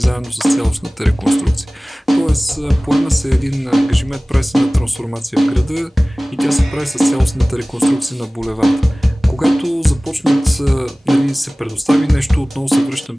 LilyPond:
\new DrumStaff \with { instrumentName = "Drums" } \drummode { \time 4/4 \tempo 4 = 147 <hh bd>8 hh8 <hh sn>8 <hh bd>8 hh8 <hh bd>8 <hh sn>8 <hh bd>8 | hh8 hh8 <hh sn>8 <hh bd>8 hh8 <hh bd sn>8 <hh sn>8 <hh bd>8 | <hh bd>8 hh8 <hh sn>8 <hh bd>8 hh8 <hh bd>8 <hh sn>8 <hh bd>8 | hh8 hh8 <hh sn>8 <hh bd>8 hh8 <hh bd>8 sn8 sn16 sn16 |
<cymc bd>8 hh8 <hh sn>8 <hh bd>8 <hh bd>8 hh8 <hh sn>8 hh8 | hh8 hh8 <hh sn>8 <hh bd>8 <hh bd>8 <hh bd>8 <hh sn>8 hh8 | <hh bd>8 hh8 <hh sn>8 <hh bd>8 <hh bd>8 hh8 <hh sn>8 hh8 | hh8 hh8 <hh sn>8 <hh bd>8 <hh bd>8 hh8 <hh sn>8 hho8 | }